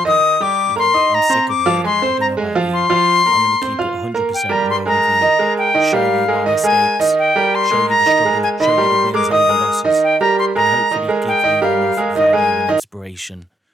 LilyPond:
<<
  \new Staff \with { instrumentName = "Flute" } { \time 4/4 \key ees \major \tempo 4 = 169 ees'''4 d'''4 c'''4 bes''4 | d'''4 c'''4 bes''8 r4 c'''8~ | c'''2. r4 | g''8 bes''8 c'''8 bes''2 g''8~ |
g''8 f''4. ees''8 aes''4 r8 | g''4 c'''4 bes''4. aes''8 | c'''4. d'''8 ees'''4. r8 | g''8 bes''8 c'''8 bes''4~ bes''16 r8. g''8~ |
g''8 f''4. ees''8 aes''4 r8 | }
  \new Staff \with { instrumentName = "Grand piano" } { \time 4/4 \key ees \major <ees ees' ees''>4 <g g' g''>4 <bes bes' bes''>8 <ees' ees'' ees'''>4 <c' c'' c'''>8~ | <c' c'' c'''>8 <f f' f''>8 <aes aes' aes''>8 <c' c'' c'''>4 <aes aes' aes''>8 <f f' f''>4 | <f f' f''>4 <bes bes' bes''>4 <c' c'' c'''>8 <f' f'' f'''>4 <bes bes' bes''>8 | r8 <g g' bes'>4 <aes aes' bes'>4 <ees ees' ees''>8 <aes aes' bes'>4 |
<ees ees' ees''>8 <g g' bes'>4 <aes aes' bes'>8 <ees ees' ees''>8 <aes aes' bes'>4 <ees ees' ees''>8~ | <ees ees' ees''>8 <g g' bes'>4 <aes aes' bes'>4 <ees ees' ees''>8 <aes aes' bes'>4 | <ees ees' ees''>8 <g g' bes'>4 <aes aes' bes'>8 <ees ees' ees''>8 <aes aes' bes'>4 <ees ees' ees''>8~ | <ees ees' ees''>8 <g g' bes'>4 <aes aes' bes'>4 <ees ees' ees''>8 <aes aes' bes'>4 |
<ees ees' ees''>8 <g g' bes'>4 <aes aes' bes'>8 <ees ees' ees''>8 <aes aes' bes'>4 <ees ees' ees''>8 | }
>>